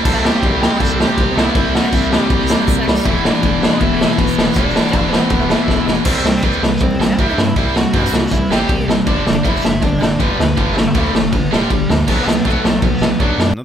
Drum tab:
CC |x-------|--------|--------|--------|
RD |--x-x-x-|x-x-x-x-|x-x-x-x-|x-x-x---|
SD |-o-o-o-o|-o-o-o-o|-o-o-o-o|-o-o-ooo|
BD |o-o-o-o-|o-o-o-o-|o-o-o-o-|o-o-o-o-|

CC |x-------|--------|--------|--------|
RD |--x-x-x-|x-x-x-x-|x-x-x-x-|x-x-x-x-|
SD |-o-o-o-o|-o-o-o-o|-o-o-o-o|-o-o-o-o|
BD |o-o-o-o-|o-o-o-o-|o-o-o-o-|o-o-o-o-|

CC |x-------|
RD |--x-x-x-|
SD |-o-o-o-o|
BD |o-o-o-o-|